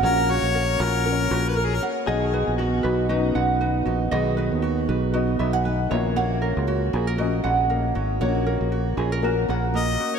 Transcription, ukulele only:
X:1
M:4/4
L:1/16
Q:"Swing 16ths" 1/4=118
K:B
V:1 name="Ukulele"
[Fcf]2 F2 A2 f2 A2 F2 A2 f2 | [df]2 B2 F2 B2 F2 f2 B2 F2 | [df]2 B2 F2 B2 F2 e f B2 c2 | [cf]2 A2 F2 G A F2 f2 A2 F2 |
[cf]2 A2 F2 G A F2 f2 A2 F2 |]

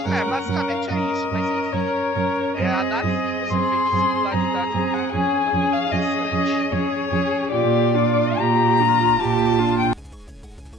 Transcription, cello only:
X:1
M:3/4
L:1/8
Q:1/4=74
K:Db
V:1 name="Cello" clef=bass
G,, G,, G,, G,, G,, G,, | G,, G,, G,, G,, G,, G,, | F,, F,, F,, F,, F,, F,, | [K:Gdor] B,,2 B,,2 B,,2 |]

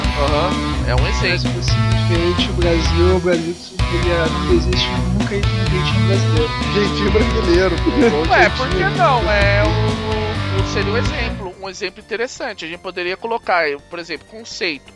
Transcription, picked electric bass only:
X:1
M:4/4
L:1/8
Q:1/4=128
K:Alyd
V:1 name="Picked electric bass" clef=bass
B,,, =D,,2 B,,, B,,, B,,, B,,, A,,- | A,, =F,, B,,, B,,, E,, z3 | B,,, =D,,2 B,,, B,,, B,,, B,,, A,, | =D,, A,,2 B,, D,,2 B,,,2 |
B,,, B,,, B,,,2 =D,, D,, D,, B,,, | A,,, A,,, F,,,2 =G,,, G,,, G,,, B,,, | z8 |]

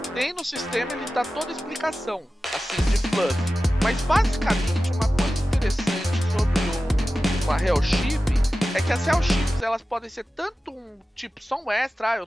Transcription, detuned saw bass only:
X:1
M:4/4
L:1/8
Q:1/4=175
K:Fphr
V:1 name="Detuned saw bass" clef=bass
F,,, z2 F,,3 F,,,2- | F,,,3 F,,, z4 | F,,, z2 F,,3 F,,,2- | F,,,3 F,,3 G,,,2 |
F,,, z2 F,,3 F,,,2- | F,,,3 A,,,4- A,,, | F,,, z2 F,,3 F,,,2 |]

